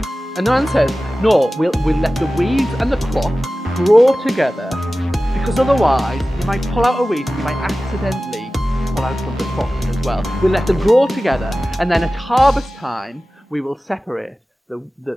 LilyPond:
<<
  \new Staff \with { instrumentName = "Grand piano" } { \time 4/4 \key f \minor \tempo 4 = 141 c'''4. c'''4. aes''8. r16 | aes''8. r16 g''8. r16 bes''2 | c'''4. c'''4. ees'''8. r16 | aes''8. r16 g''8. r16 bes''2 |
c'''4. c'''4. aes''8. r16 | c'''8. r16 bes''8. r16 c'''2 | c'''4. bes''4. aes''8. r16 | aes''8 r8 aes''8 r2 r8 | }
  \new Staff \with { instrumentName = "Ambient pad" } { \time 4/4 \key f \minor << { aes'1 | ees'1~ | ees'1 | aes'1~ |
aes'1 | g1~ | g1 | r1 | } \\ { <f aes c'>1~ | <f aes c'>1~ | <f aes c'>1~ | <f aes c'>1~ |
<f aes c'>1~ | <f aes c'>1~ | <f aes c'>1 | r1 | } >> }
  \new Staff \with { instrumentName = "Detuned saw bass" } { \clef bass \time 4/4 \key f \minor r4 c,2 r4 | r4 c,2 r4 | r8 f,8 r2. | r4 c,2 r4 |
r4 c,2 r4 | r4 c,2 r4 | g,,4 r4. f,,4 r8 | r1 | }
  \new Staff \with { instrumentName = "Wobble bass" } { \clef bass \time 4/4 \key f \minor r1 | f,,4 r2 f,,4 | r2. f,4 | f,,4 r2 f,,4 |
r1 | f,,4 r2 f,,4 | r4 f,,8 r2 r8 | f,,8 r8 f,,8 r2 r8 | }
  \new DrumStaff \with { instrumentName = "Drums" } \drummode { \time 4/4 <hh cymr>8. hh16 <hh cymr>16 sn16 hh8 <hh cymr sn>4 <hh cymr>16 hh16 hho8 | <hh bd cymr>8. hh16 <hh cymr>8 hh8 <hh cymr sn>8 bd8 <hh cymr>16 hh16 hho8 | <hh cymr>8. hh16 <hh cymr>16 sn16 hh8 <hh cymr sn>4 <hh cymr>16 hh16 hho8 | <hh bd cymr>8. hh16 <hh cymr>8 hh8 <hh cymr sn>8 bd8 <hh cymr>16 hh16 hho8 |
<hh cymr>8. hh16 <hh cymr>16 sn16 hh8 <hh cymr sn>4 <hh cymr>16 hh16 hho8 | <hh bd cymr>8. hh16 <hh cymr>8 hh8 <hh cymr sn>8 bd8 <hh cymr>16 hh16 hho8 | <hh cymr>8. hh16 <hh cymr>16 sn16 hho8 <hh cymr sn>4 <hh cymr>16 <hh bd>16 hho8 | <bd sn>4 <cymc bd>4 r4 r4 | }
>>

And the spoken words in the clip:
And the man says, no, we'll, we'll let the weeds and the crop grow together because otherwise you might pull out a weed and you might accidentally pull out some of the crop as well. We'll let them grow together and then at harvest time we will separate the, the,